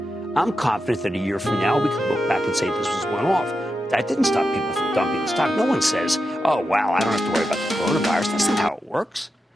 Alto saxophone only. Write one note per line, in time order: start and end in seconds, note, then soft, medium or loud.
1.46 2.00 G#4 loud
1.98 2.17 C5 loud
2.16 2.69 A#4 loud
2.68 2.84 G#4 medium
2.85 3.04 G#4 medium
3.03 3.72 F4 medium
4.24 4.72 G4 loud
4.76 4.95 G#4 loud
4.93 5.29 G4 loud
5.28 5.44 F4 loud
5.45 6.62 D#4 medium
7.01 7.55 G#4 loud
7.53 7.70 C5 loud
7.70 8.19 A#4 loud
8.22 8.38 G#4 medium
8.40 8.68 G#4 loud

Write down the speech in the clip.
I'm confident that a year from now, we could look back and say this was one off. But that didn't stop people from dumping the stock. No one says, oh, wow, I don't have to worry about the coronavirus. That's not how it works.